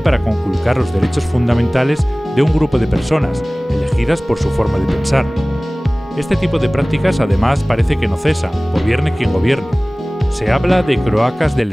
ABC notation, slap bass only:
X:1
M:4/4
L:1/16
Q:"Swing 16ths" 1/4=62
K:Elyd
V:1 name="Slap bass" clef=bass
E,, z E,, E,,3 E,, z4 B,,, z B,,, z C,, | z2 C,, C,,3 C,, z3 G,,,4 E,, G,,, | E,, z E,, E,,3 E,, z4 B,,, z B,,, z C,, |]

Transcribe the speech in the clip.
para conculcar los derechos fundamentales de un grupo de personas, elegidas por su forma de pensar. Este tipo de prácticas además parece que no cesan, gobierne quien gobierne. Se habla de croacas del